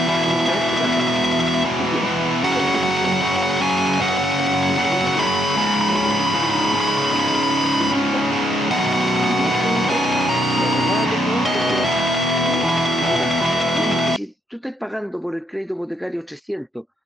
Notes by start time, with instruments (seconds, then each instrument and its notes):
0.07 distorted electric guitar E2 B2 E3, lead electric guitar E5
0.15 lead electric guitar E5
0.23 lead electric guitar E5
0.30 lead electric guitar E5
0.40 lead electric guitar E5
0.46 distorted electric guitar E2 B2 E3, lead electric guitar E5
0.54 lead electric guitar E5
0.62 lead electric guitar E5
0.69 lead electric guitar E5
0.77 lead electric guitar E5
0.85 distorted electric guitar E2 B2 E3, lead electric guitar E5
0.93 lead electric guitar E5
1.00 lead electric guitar E5
1.08 lead electric guitar E5
1.16 lead electric guitar E5
1.24 lead electric guitar E5
1.32 lead electric guitar E5
1.40 lead electric guitar E5
1.48 lead electric guitar E5
1.54 lead electric guitar E5
1.64 distorted electric guitar E2 B2 E3
2.04 distorted electric guitar E2 B2 E3
2.43 distorted electric guitar F#2 C#3 F#3, lead electric guitar F#5
2.52 lead electric guitar F#5
2.60 lead electric guitar F#5
2.68 lead electric guitar F#5
2.75 lead electric guitar F#5
2.83 lead electric guitar F#5
2.91 lead electric guitar F#5
2.97 lead electric guitar F#5
3.05 lead electric guitar F#5
3.12 lead electric guitar F#5
3.21 distorted electric guitar F#2 C#3 F#3, lead electric guitar F#5
3.27 lead electric guitar F#5
3.36 lead electric guitar F#5
3.43 lead electric guitar F#5
3.51 lead electric guitar F#5
3.57 distorted electric guitar F#2, lead electric guitar F#5
3.61 distorted electric guitar C#3 F#3, lead electric guitar G#5
3.70 lead electric guitar G#5
3.78 lead electric guitar G#5
3.87 lead electric guitar G#5
3.94 lead electric guitar G#5
4.00 distorted electric guitar F#2 C#3 F#3, lead electric guitar F#5
4.09 lead electric guitar F#5
4.17 lead electric guitar F#5
4.24 lead electric guitar F#5
4.32 lead electric guitar F#5
4.40 lead electric guitar F#5
4.47 lead electric guitar F#5
4.54 lead electric guitar F#5
4.63 lead electric guitar F#5
4.69 lead electric guitar F#5
4.76 distorted electric guitar F#2 C#3 F#3, lead electric guitar F#5
4.85 lead electric guitar F#5
4.92 lead electric guitar F#5
5.01 lead electric guitar F#5
5.07 lead electric guitar F#5
5.15 distorted electric guitar F#2 C#3 F#3, lead electric guitar F#5
5.19 lead electric guitar B5
5.27 lead electric guitar B5
5.34 lead electric guitar B5
5.42 lead electric guitar B5
5.51 lead electric guitar B5
5.56 distorted electric guitar C#2 G#2 C#3, lead electric guitar B5
5.66 lead electric guitar B5
5.74 lead electric guitar B5
5.81 lead electric guitar B5
5.89 lead electric guitar B5
5.96 lead electric guitar B5
6.04 lead electric guitar B5
6.11 lead electric guitar B5
6.19 lead electric guitar B5
6.27 lead electric guitar B5
6.34 distorted electric guitar C#2 G#2 C#3, lead electric guitar B5
6.44 lead electric guitar B5
6.50 lead electric guitar B5
6.59 lead electric guitar B5
6.65 lead electric guitar B5
6.74 distorted electric guitar C#2 G#2 C#3, lead electric guitar B5
6.80 lead electric guitar B5
6.88 lead electric guitar B5
6.97 lead electric guitar B5
7.05 lead electric guitar B5
7.12 distorted electric guitar C#2 G#2 C#3, lead electric guitar B5
7.20 lead electric guitar B5
7.27 lead electric guitar B5
7.35 lead electric guitar B5
7.43 lead electric guitar B5
7.51 lead electric guitar B5
7.57 lead electric guitar B5
7.66 lead electric guitar B5
7.73 lead electric guitar B5
7.82 lead electric guitar B5
7.92 distorted electric guitar C#2 G#2 C#3
8.31 distorted electric guitar C#2 G#2 C#3
8.70 distorted electric guitar B1 F#2 B2, lead electric guitar F#5
8.79 lead electric guitar F#5
8.87 lead electric guitar F#5
8.93 lead electric guitar F#5
9.01 lead electric guitar F#5
9.08 lead electric guitar F#5
9.16 lead electric guitar F#5
9.24 lead electric guitar F#5
9.31 lead electric guitar F#5
9.39 lead electric guitar F#5
9.47 distorted electric guitar B1 F#2 B2, lead electric guitar F#5
9.55 lead electric guitar F#5
9.61 lead electric guitar F#5
9.69 lead electric guitar F#5
9.77 lead electric guitar F#5
9.84 distorted electric guitar B1, lead electric guitar F#5
9.89 distorted electric guitar F#2 B2, lead electric guitar G#5
9.98 lead electric guitar G#5
10.04 lead electric guitar G#5
10.13 lead electric guitar G#5
10.21 lead electric guitar G#5
10.27 distorted electric guitar B1 F#2 B2, lead electric guitar A#5
10.36 lead electric guitar A#5
10.43 lead electric guitar A#5
10.50 lead electric guitar A#5
10.58 lead electric guitar A#5
10.65 lead electric guitar A#5
10.73 lead electric guitar A#5
10.81 lead electric guitar A#5
10.88 lead electric guitar A#5
10.95 lead electric guitar A#5
11.06 distorted electric guitar B1 F#2 B2
11.45 distorted electric guitar B1 F#2 B2, lead electric guitar D#5
11.54 lead electric guitar D#5
11.62 lead electric guitar D#5
11.70 lead electric guitar D#5
11.78 lead electric guitar D#5
11.84 distorted electric guitar E2 B2 E3, lead electric guitar E5
11.92 lead electric guitar E5
11.99 lead electric guitar E5
12.08 lead electric guitar E5
12.15 lead electric guitar E5
12.23 lead electric guitar E5
12.30 lead electric guitar E5
12.38 lead electric guitar E5
12.46 lead electric guitar E5
12.54 lead electric guitar E5
12.61 distorted electric guitar E2 B2 E3, lead electric guitar E5
12.69 lead electric guitar E5
12.78 lead electric guitar E5
12.85 lead electric guitar E5
12.93 lead electric guitar E5
12.98 distorted electric guitar E2 B2 E3, lead electric guitar E5
13.07 lead electric guitar E5
13.16 lead electric guitar E5
13.23 lead electric guitar E5
13.31 lead electric guitar E5
13.39 distorted electric guitar E2 B2 E3, lead electric guitar E5
13.45 lead electric guitar E5
13.53 lead electric guitar E5
13.61 lead electric guitar E5
13.69 lead electric guitar E5
13.77 lead electric guitar E5
13.84 lead electric guitar E5
13.92 lead electric guitar E5
13.99 lead electric guitar E5
14.08 lead electric guitar E5